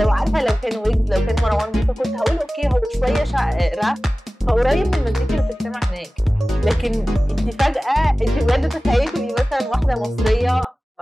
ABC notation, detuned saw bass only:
X:1
M:4/4
L:1/16
Q:"Swing 16ths" 1/4=135
K:Bbdor
V:1 name="Detuned saw bass" clef=bass
G,,,3 z4 G,,,4 =D,,3 z B,,, | z6 z B,,, z2 F,,, B,,,4- B,,, | z6 z F,,,4 C,,4 F,,, | z6 z A,,, A,,2 A,,, E,,2 E,,,3 |
G,,,3 z4 G,,,4 =D,,3 z B,,, | z6 z B,,, B,,3 A,,,2 F,,2 z |]